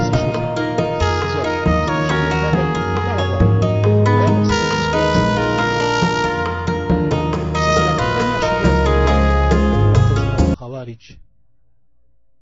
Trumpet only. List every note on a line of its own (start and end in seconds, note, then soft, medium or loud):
1.01 1.41 G#4 medium
1.45 1.65 A#4 medium
1.66 1.90 D#5 medium
1.89 2.13 C#5 medium
2.11 2.55 A#4 medium
2.54 3.63 G#4 medium
4.51 4.96 A#4 loud
4.94 5.39 B4 loud
5.38 6.90 A#4 loud
7.55 8.00 D#5 loud
7.99 8.44 B4 medium
8.42 8.87 A#4 medium
8.86 10.17 G#4 medium